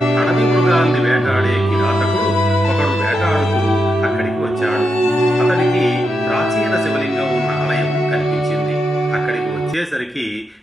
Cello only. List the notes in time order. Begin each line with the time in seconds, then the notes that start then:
Already playing: B2
0.26 B2
1.23 G2
2.18 G2
3.13 G2
4.08 A2
5.06 B2
6.06 A2
7.09 D3
8.18 D3
9.22 D3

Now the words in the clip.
అడవి మృగాల్ని వేటాడే కిరాతకుడు ఒకడు వేటాడుతూ అక్కడికి వచ్చాడు. అతడికి ప్రాచీన శివలింగం ఉన్న ఆలయం కనిపించింది. అక్కడికి వచ్చేసరికి